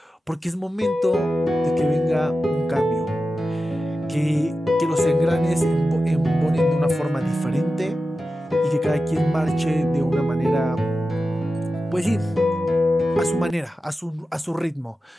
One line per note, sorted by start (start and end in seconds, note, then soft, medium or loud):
0.81 1.13 B4 medium
1.13 3.07 E2 medium
1.13 1.46 E3 soft
1.13 3.04 B3 soft
1.13 2.11 E4 soft
1.13 1.46 G#4 medium
1.46 3.37 E3 medium
1.46 1.78 F#4 medium
1.79 2.43 F#4 medium
2.12 4.02 E4 soft
2.44 2.75 G#4 medium
2.76 4.35 A4 medium
3.07 4.95 A2 medium
3.38 5.29 E3 medium
3.71 4.33 C#4 soft
4.02 4.95 E4 soft
4.35 4.95 C#4 soft
4.67 4.98 B4 medium
4.98 6.89 E2 medium
4.98 5.30 G#4 medium
5.30 6.90 E3 medium
5.30 5.61 F#4 medium
5.61 6.25 G#4 medium
6.25 6.57 B2 medium
6.25 6.57 F#4 medium
6.57 6.89 C#3 medium
6.57 8.18 B4 medium
6.90 8.18 D#3 medium
7.21 8.79 F#3 medium
7.54 8.79 B3 soft
7.86 8.79 D#4 soft
8.18 8.50 C#3 medium
8.50 8.83 D#3 soft
8.50 8.84 B4 medium
8.83 10.77 E2 medium
8.83 9.16 G#4 medium
9.15 11.09 E3 medium
9.15 9.47 F#4 medium
9.48 10.12 F#4 medium
9.82 10.74 B3 soft
10.12 10.44 G#4 medium
10.45 12.04 A4 medium
10.77 12.04 A2 medium
11.10 12.99 E3 medium
11.41 12.64 C#4 soft
11.74 13.50 E4 soft
12.05 12.35 G#2 medium
12.36 12.67 F#2 medium
12.36 13.15 B4 loud
12.67 13.50 E2 medium
12.99 13.50 E3 medium
13.16 13.50 G#4 medium
13.33 13.50 B3 soft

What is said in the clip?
porque es momento de que venga un cambio, que, que los engranes embonen de una forma diferente y que cada quien marche de una manera, pues sí, a su manera, a su, a su ritmo.